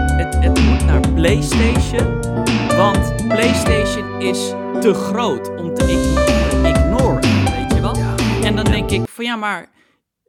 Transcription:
Already playing: analog synth bass D2, fm electric piano D3 C4 F#4 A4 D5, analog synth pad D3 C4 F#4, grand piano F#5
0.09 closed hi-hat
0.32 analog synth bass D2, closed hi-hat
0.45 fm electric piano C4 F#4 A4 D5
0.56 analog synth bass D2, snare, closed hi-hat
0.80 analog synth bass D2, closed hi-hat
0.93 fm electric piano C4 F#4 A4 D5
1.04 analog synth bass D2, kick, closed hi-hat
1.28 analog synth bass D3, kick, closed hi-hat
1.51 analog synth bass D2, fm electric piano A5 C6, snare, closed hi-hat
1.75 analog synth bass G1, fm electric piano F#5 A5, kick, closed hi-hat
1.98 analog synth bass A#1, fm electric piano A#2 A#3 F4 A4 D5, analog synth pad A#3 A5, grand piano A#4, kick, closed hi-hat
2.23 analog synth bass A#1, closed hi-hat
2.36 fm electric piano A#3 F4 E5 A5
2.46 analog synth bass A#1, snare, closed hi-hat
2.70 analog synth bass A#1, grand piano D5, closed hi-hat
2.84 fm electric piano A#3 F4 A4 D5
2.94 analog synth bass A#1, kick, closed hi-hat
3.18 analog synth bass A#2, closed hi-hat
3.30 grand piano E5
3.42 analog synth bass F2, snare, closed hi-hat
3.65 analog synth bass G1, fm electric piano G2 B3 F#4 G4 D5, analog synth pad G3 B3 B4, grand piano D5, kick, closed hi-hat
4.26 fm electric piano B3 F#4 G4 D5
4.74 fm electric piano B3 F#4 G4 D5
5.80 analog synth bass C2, fm electric piano C3 C4 E4 G4 D5, analog synth pad D3 C4 E4, grand piano C5, kick, closed hi-hat, crash, tambourine
5.93 fm electric piano C4 E4 G4 D5
6.04 analog synth bass C2, closed hi-hat, tambourine
6.17 grand piano D5
6.27 analog synth bass C2, snare, closed hi-hat, tambourine
6.51 analog synth bass C2, fm electric piano C4 E4 G4 D5, closed hi-hat, tambourine
6.64 grand piano E5
6.75 analog synth bass C2, kick, closed hi-hat, tambourine
6.98 analog synth bass C3, kick, closed hi-hat, tambourine
7.22 analog synth bass G2, snare, closed hi-hat, tambourine
7.46 analog synth bass G1, grand piano G5, closed hi-hat, tambourine
7.70 analog synth bass A#1, fm electric piano A#2 A#3 G4 A4 D5, analog synth pad A#2 G4 A4, kick, closed hi-hat, tambourine
7.84 fm electric piano A#3 G4 A4 D5
7.94 analog synth bass A#1, closed hi-hat, tambourine
8.18 analog synth bass A#1, snare, closed hi-hat, tambourine
8.42 analog synth bass A#1, fm electric piano A#3 G4 A4 E5, closed hi-hat
8.66 analog synth bass A#1, kick, closed hi-hat
8.90 analog synth bass A#2, closed hi-hat, tambourine

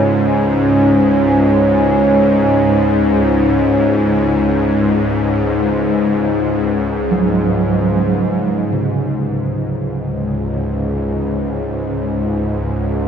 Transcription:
Already playing: synth drone C#2 G#2, analog synth pad G#3 C#4 C#5 G#5
7.11 bronze metallophone F#3
8.67 synth drone C#2 G#2
8.72 bronze metallophone C#3

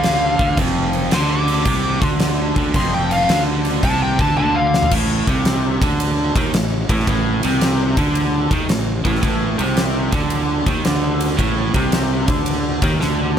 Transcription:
Already playing: fingered electric bass D2, overdriven electric guitar D3, lead electric guitar F5
0.03 snare, crash
0.39 fingered electric bass D2, overdriven electric guitar D3, kick, crash
0.57 fingered electric bass F1, overdriven electric guitar F2, kick, crash
0.93 crash
1.11 fingered electric bass D2, overdriven electric guitar D3, lead electric guitar C6, snare, crash
1.32 lead electric guitar D6
1.48 crash
1.65 fingered electric bass C2, overdriven electric guitar C3, kick, crash
2.01 fingered electric bass D2, overdriven electric guitar D3, lead electric guitar C6, kick, crash
2.19 snare, crash
2.56 fingered electric bass D2, overdriven electric guitar D3, kick, crash
2.74 fingered electric bass F1, overdriven electric guitar F2, lead electric guitar C6, kick, crash
2.94 lead electric guitar G5
3.11 lead electric guitar F5, crash
3.29 fingered electric bass D2, overdriven electric guitar D3, snare, crash
3.65 crash
3.83 fingered electric bass C2, overdriven electric guitar C3, lead electric guitar A5, kick, crash
4.03 lead electric guitar G5
4.19 fingered electric bass D2, overdriven electric guitar D3, lead electric guitar A5, kick, crash
4.37 fingered electric bass D2, overdriven electric guitar D3, lead electric guitar A5, high tom
4.55 lead electric guitar F5
4.74 snare
4.83 floor tom
4.91 fingered electric bass A1, overdriven electric guitar A2, kick, crash
5.27 fingered electric bass C2, overdriven electric guitar C3, kick, ride
5.45 snare, ride
5.82 fingered electric bass D2, overdriven electric guitar D3, kick, ride
6.00 ride
6.35 fingered electric bass D#2, overdriven electric guitar D#3, kick, ride
6.54 fingered electric bass A1, overdriven electric guitar A2, snare, ride
6.89 fingered electric bass A1, overdriven electric guitar A2, kick, ride
7.00 snare
7.07 fingered electric bass A1, overdriven electric guitar A2, kick, ride
7.43 fingered electric bass C2, overdriven electric guitar C3, ride
7.61 snare, ride
7.97 fingered electric bass D2, overdriven electric guitar D3, kick, ride
8.15 ride
8.51 fingered electric bass D#2, overdriven electric guitar D#3, kick, ride
8.69 fingered electric bass A1, overdriven electric guitar A2, snare, ride
9.05 fingered electric bass A1, overdriven electric guitar A2, kick, ride
9.15 snare
9.22 fingered electric bass A1, overdriven electric guitar A2, kick, ride
9.59 fingered electric bass C2, overdriven electric guitar C3, ride
9.77 snare, ride
10.12 fingered electric bass D2, overdriven electric guitar D3, kick, ride
10.30 ride
10.66 fingered electric bass D#2, overdriven electric guitar D#3, kick, ride
10.85 fingered electric bass D2, overdriven electric guitar D3, snare, ride
11.21 ride
11.39 fingered electric bass A1, overdriven electric guitar A2, kick, ride
11.74 fingered electric bass C2, overdriven electric guitar C3, kick, ride
11.92 snare, ride
12.28 fingered electric bass D2, overdriven electric guitar D3, kick, ride
12.46 ride
12.82 fingered electric bass D#2, overdriven electric guitar D#3, kick, ride
13.01 fingered electric bass D2, overdriven electric guitar D3, snare

